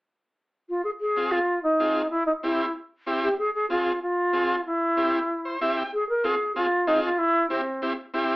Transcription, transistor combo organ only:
1.16 1.39 C4 medium
1.16 1.39 F4 medium
1.16 1.39 G#4 medium
1.80 2.02 C4 medium
1.80 2.02 F4 medium
1.80 2.02 G#4 medium
2.43 2.66 C4 medium
2.43 2.66 E4 medium
2.43 2.66 G4 medium
3.06 3.29 C4 medium
3.06 3.29 E4 medium
3.06 3.29 G4 medium
3.70 3.92 C4 medium
3.70 3.92 F4 medium
3.70 3.93 G#4 medium
4.33 4.56 C4 medium
4.33 4.56 F4 medium
4.33 4.56 G#4 medium
4.97 5.19 C4 medium
4.97 5.19 E4 medium
4.97 5.20 G4 medium
5.45 5.60 C5 medium
5.61 5.83 C4 medium
5.61 5.83 E4 medium
5.61 5.83 G4 medium
5.61 5.76 E5 medium
5.77 5.92 G5 medium
6.24 6.35 C4 medium
6.24 6.35 F4 medium
6.24 6.36 G#4 medium
6.56 6.67 C4 medium
6.56 6.67 F4 medium
6.56 6.67 G#4 medium
6.87 7.09 C4 medium
6.87 7.10 F4 medium
6.87 7.10 G#4 medium
7.50 7.61 C4 medium
7.50 7.61 E4 medium
7.50 7.62 G4 medium
7.82 7.93 C4 medium
7.82 7.93 E4 medium
7.82 7.93 G4 medium
8.14 8.35 C4 medium
8.14 8.35 E4 medium
8.14 8.35 G4 medium

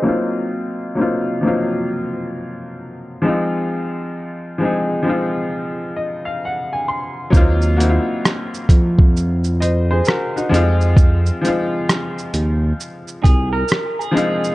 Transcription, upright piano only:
0.00 0.89 F#3 medium
0.00 0.90 A#3 medium
0.00 0.34 C5 medium
0.00 0.34 D#5 medium
0.05 0.91 C4 medium
0.05 0.91 D#4 medium
0.05 0.92 F4 medium
0.95 1.38 F#3 medium
0.95 1.39 A#3 medium
0.95 1.40 C4 medium
1.00 1.41 D#4 medium
1.00 1.42 F4 medium
1.41 1.50 F3 medium
1.41 3.13 A#3 medium
1.41 3.14 C4 medium
1.46 3.15 F#3 medium
1.46 3.14 D#4 medium
1.46 3.15 F4 medium
3.22 4.51 F3 medium
3.22 4.51 G#3 medium
3.22 4.52 C4 medium
3.26 4.53 D#4 medium
3.26 4.54 F4 medium
4.58 5.01 F3 medium
4.58 5.03 G#3 medium
4.58 5.03 C4 medium
4.63 5.04 D#4 medium
4.63 5.05 G#4 medium
5.03 6.75 F3 medium
5.03 6.75 G#3 medium
5.03 6.76 C4 medium
5.08 6.77 D#4 medium
5.08 6.78 F4 medium
5.96 6.24 D#5 medium
6.25 6.41 F5 medium
6.45 6.71 F#5 medium
6.73 6.87 G#5 medium
6.88 7.30 C6 medium
7.30 7.74 F#3 medium
7.30 7.75 A#3 medium
7.30 7.76 C4 medium
7.35 7.77 D#4 medium
7.35 7.77 F4 loud
7.77 9.49 A#3 medium
7.77 9.49 C4 medium
7.77 9.48 F#4 medium
7.81 9.50 D#4 medium
7.81 7.89 E4 medium
7.89 9.54 F4 medium
9.60 9.89 C5 soft
9.60 9.88 D#5 medium
9.91 10.06 G#4 medium
9.91 10.05 C5 medium
10.07 10.35 F#4 medium
10.07 10.34 A#4 medium
10.36 10.52 D#4 medium
10.36 10.79 F#4 medium
10.49 11.35 F3 medium
10.49 11.36 G#3 medium
10.49 11.37 C4 medium
10.54 11.38 D#4 medium
10.54 11.38 F4 loud
11.41 13.12 F3 medium
11.41 13.13 G#3 medium
11.41 13.14 C4 medium
11.46 13.15 D#4 medium
11.46 13.15 F4 medium
14.11 14.54 F3 medium
14.11 14.54 G#3 medium
14.11 14.54 C4 medium
14.16 14.54 D#4 medium
14.16 14.54 F4 medium

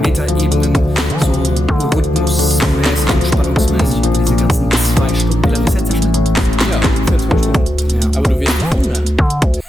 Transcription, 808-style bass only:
0.05 0.72 D2 loud
0.75 1.11 D2 loud
1.10 1.21 F3 loud
1.22 1.67 D2 loud
1.69 1.91 D3 loud
1.92 2.59 D2 loud
2.62 2.99 D2 loud
2.98 3.09 C2 loud
3.09 3.32 D2 loud
3.32 3.55 D2 loud
3.56 3.79 D2 loud
3.79 4.47 A#1 loud
4.50 4.95 A#1 loud
4.97 5.42 A#1 loud
5.44 5.66 A#1 loud
5.67 6.34 A1 loud
6.37 6.82 A1 loud
6.84 7.07 A1 loud
7.08 7.30 A1 loud
7.31 7.54 A1 loud
7.55 8.22 D2 loud
8.25 8.62 D2 loud
8.60 8.71 F3 loud
8.72 9.17 D2 loud
9.19 9.41 D3 loud
9.42 9.61 D2 loud

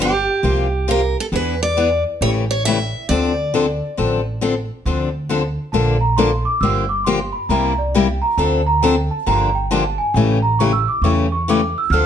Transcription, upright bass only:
0.00 0.26 G1 medium
0.43 1.14 C2 medium
1.32 2.03 E2 medium
2.21 2.91 A1 medium
3.09 3.80 D2 medium
3.98 4.68 A1 medium
4.86 5.56 D2 medium
5.73 6.44 A#1 medium
6.61 7.32 G1 medium
7.49 8.20 C2 medium
8.38 9.08 D2 medium
9.27 9.97 G1 medium
10.14 10.85 A1 medium
11.02 11.73 E2 medium
11.90 12.06 D2 medium

